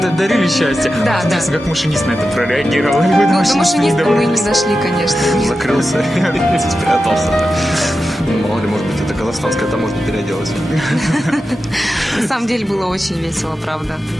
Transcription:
<<
  \new Staff \with { instrumentName = "Grand piano" } { \time 4/4 \key c \minor \tempo 4 = 128 fis''8 d''4 ees''8 ees''8 d''4 r8 | d''8 ees''4. f''8 g''4 f''8~ | f''8 d''4 c''4 b'4 r8 | d''8 ees''4 f''4 g''8 ees''8 ees''8~ |
ees''8 d''2 r4. | c''1~ | c''1 | }
  \new Staff \with { instrumentName = "String section" } { \time 4/4 \key c \minor << { <ees' d'''>1 | f''1 | g''1 | d'''1 |
d''1 | <c' ees' bes' d'' f''>1~ | <c' ees' bes' d'' f''>1 | } \\ { <c' fis'>1 | <bes g'>1 | <d' aes'>1 | <c' ees' bes'>1~ |
<c' ees' bes'>1 | r1 | r1 | } >> }
  \new Staff \with { instrumentName = "Trombone" } { \time 4/4 \key c \minor r1 | f'1 | aes'1 | f'4 g'2.~ |
g'2~ g'8 r8 ees'8 c'8 | ees'1~ | ees'1 | }
  \new Staff \with { instrumentName = "Nylon-string guitar" } { \time 4/4 \key c \minor << { <fis c' ees'>8 <fis c' ees'>8 <fis c' ees'>4 r8 <fis c' ees'>4. | <f bes>4. <f bes d'>4 <f bes d'>4. | <b f' aes'>8 <b f' aes'>4 <f' aes'>4. <b f' aes'>8 r8 | <f bes ees'>4. <f bes ees'>4. <f bes ees'>4 |
<f bes ees'>4 r8 <f bes ees'>4 <f bes ees'>4. | <c f bes ees'>1~ | <c f bes ees'>1 | } \\ { d2 a,2 | g,2 d2 | g2 d2 | c2 g,2 |
c2 g,2 | r1 | r1 | } >> }
>>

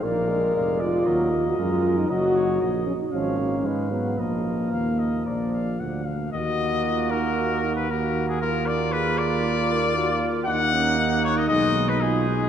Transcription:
<<
  \new Staff \with { instrumentName = "Trumpet" } { \time 4/4 \key ees \minor \tempo 4 = 116 f''4 f''8 d''8 ees''2 | ees''8 des''8 ees''8 r8 f''4 f''4 | ees''4 f''8 ees''8 d''8 f''8 ges''8 f''8 | ees''4. bes'4~ bes'16 ces''16 bes'8. aes'16 |
bes'8 d''8 ces''8 d''2~ d''8 | ges''4. des''16 ees''16 ees''8. ces''16 aes'4 | }
  \new Staff \with { instrumentName = "Flugelhorn" } { \time 4/4 \key ees \minor d''4 d''4 bes'4 bes'4 | ees''4. r8 des''4 ces''4 | bes'2 d''4. r8 | ges'2. ges'4 |
f'1 | ees'2 ees'4 ees'4 | }
  \new Staff \with { instrumentName = "French horn" } { \time 4/4 \key ees \minor bes'4. f'4~ f'16 ges'16 f'8. ees'16 | ges'4. des'16 ees'16 des'4. ces'8 | bes2.~ bes8 r8 | ges'4 f'8 ees'8 ges'8 ees'8 ges'4 |
bes'4 aes'4 f'8 bes'8 ges'8 f'8 | ees'8 des'8 ees'2 f'8 ees'8 | }
  \new Staff \with { instrumentName = "Trombone" } { \clef bass \time 4/4 \key ees \minor bes8 aes4. ges8 bes8 aes4 | ges4. r8 f8 bes8 aes8 ges8 | f2 f4. r8 | bes2. bes4 |
bes1 | bes2 aes4 aes4 | }
  \new Staff \with { instrumentName = "Tuba" } { \clef bass \time 4/4 \key ees \minor bes,,4 f,,4 ees,4 ges,4 | ges,,4 bes,,8 r8 aes,,4 aes,4 | bes,,4 ees,4 bes,,4 d,4 | ees,1~ |
ees,1 | ees,2 ces,2 | }
>>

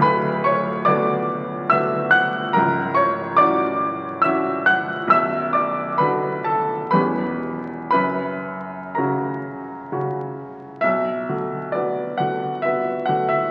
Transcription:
<<
  \new Staff \with { instrumentName = "Grand piano" } { \time 3/4 \key b \minor \tempo 4 = 67 <b' b''>8 <cis'' cis'''>8 <d'' d'''>4 <e'' e'''>8 <fis'' fis'''>8 | <ais' ais''>8 <cis'' cis'''>8 <d'' d'''>4 <e'' e'''>8 <fis'' fis'''>8 | <e'' e'''>8 <d'' d'''>8 <b' b''>8 <a' a''>8 <b' b''>4 | <b' b''>4 <ais' ais''>4. r8 |
e''4 d''8 fis''8 e''8 fis''16 e''16 | }
  \new Staff \with { instrumentName = "Grand piano" } { \time 3/4 \key b \minor <d,, d,>4 <d b fis'>4 <d b fis'>4 | <cis,, cis,>4 <e cis' fis'>4 <e cis' fis'>4 | <b,,, b,,>4 <d d' fis'>4 <e,, e, e cis' g'>4 | <fis,, fis,>4 <cis cis' fis'>4 <cis cis' fis'>4 |
b,,8 <d fis'>8 <b fis'>8 <d fis'>8 <b fis'>8 <d fis'>8 | }
>>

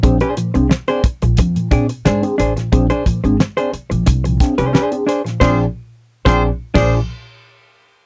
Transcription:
<<
  \new Staff \with { instrumentName = "Hollow-body jazz guitar" } { \time 4/4 \key bes \mixolydian \tempo 4 = 89 r16 <d' aes' c''>16 r8. <d' aes' c''>16 r4 <d' aes' d''>16 r16 <d' aes' c''>16 r16 <d' aes' c''>16 r16 | r16 <d' aes' c''>16 r8. <d' aes' c''>16 r4 r16 <d' aes' c''>16 <d' aes' c''>16 r16 <d' aes' c''>16 r16 | <d' aes' c''>8 r8. <d' aes' c''>8 r16 <d' aes' d''>8 r4. | }
  \new Staff \with { instrumentName = "Horn section" } { \time 4/4 \key bes \mixolydian r1 | r1 | <f' aes' c''>8 r8. <f' aes' c''>8 r16 <f' aes' c''>8 r4. | }
  \new Staff \with { instrumentName = "Tine electric piano" } { \time 4/4 \key bes \mixolydian <c' d' aes'>16 r16 <bes, f>16 <c' d' aes'>16 r16 <c' d' aes'>16 r16 <bes, f>16 <d' aes'>16 <bes, f>16 <c' d' aes'>16 r8 <c' d' aes'>16 r16 <bes, f>16 | <c' d' aes'>16 r16 <bes, f>16 <c' d' aes'>16 r16 <c' d' aes'>16 r16 <bes, f>16 <d' aes'>16 <bes, f>16 <c' d' aes'>16 r8 <c' d' aes'>16 r16 <bes, f>16 | <c' d' aes'>8 r8. <c' d' aes'>8 r16 <bes, f>8 r4. | }
  \new Staff \with { instrumentName = "Upright bass" } { \clef bass \time 4/4 \key bes \mixolydian bes,,16 r8 c,16 r8. bes,,16 f,16 r16 bes,16 r16 aes,16 r16 a,,16 r16 | bes,,16 r8 aes,,16 r8. bes,,16 c,8 r16 c,16 r4 | bes,,8 r8. bes,,8 r16 bes,,8 r4. | }
  \new DrumStaff \with { instrumentName = "Drums" } \drummode { \time 4/4 <hh bd>16 hh16 hh16 hh16 sn16 hh16 <hh bd>16 hh16 <hh bd>16 hh16 <hh bd>16 hh16 sn16 hh16 hh16 <hh sn>16 | <hh bd>16 hh16 <hh bd>16 hh16 sn16 hh16 hh16 hh16 <hh bd>16 hh16 <hh bd sn>16 hh16 sn16 hh16 hh16 <hh sn>16 | <cymc bd sn>4 r16 <bd sn>8. <cymc bd sn>4 r4 | }
>>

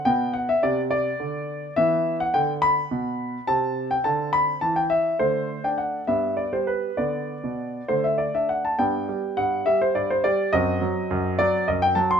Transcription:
<<
  \new Staff \with { instrumentName = "Grand piano" } { \time 6/8 \key b \phrygian \tempo 4. = 69 g''8 fis''16 e''16 d''8 d''4. | \key g \major e''8. fis''16 g''8 b''4. | a''8. g''16 a''8 b''8 a''16 g''16 e''8 | c''8. g''16 fis''8 e''8 d''16 c''16 b'8 |
d''4. c''16 e''16 d''16 e''16 fis''16 a''16 | g''4 fis''8 e''16 c''16 d''16 c''16 d''8 | dis''4. d''8 dis''16 g''16 a''16 c'''16 | }
  \new Staff \with { instrumentName = "Grand piano" } { \clef bass \time 6/8 \key b \phrygian << { b2. | \key g \major b2. | c'2. | a4. b4. |
b4. a4. | <b d'>2. | <c' fis'>2. | } \\ { b,4 c4 d4 | e4 d4 b,4 | c4 d4 e4 | d8. d'8. g,8. g8. |
d8. b,8. d8. d'8. | g,8 g8 g,8 g8 g,8 g8 | fis,8 fis8 fis,8 fis8 fis,8 fis8 | } >> }
>>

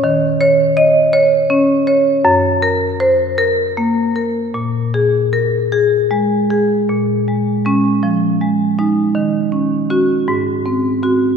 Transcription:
\new Staff \with { instrumentName = "Marimba" } { \time 6/8 \key bes \minor \tempo 4. = 53 << { r4 ees''8 r4. | r4 c''8 r4. | r4 bes'8 r4. | r4 des'8 r4 ees'8 |
r4 ges'8 r4 ges'8 | } \\ { ees8 des''4 des''8 des'8 des''8 | ges,8 bes'4 bes'8 bes8 bes'8 | bes,8 aes'4 aes'8 aes8 aes'8 | bes,8 aes8 aes8 f8 aes8 aes8 |
ees8 des'8 des'8 aes,8 c'8 c'8 | } >> }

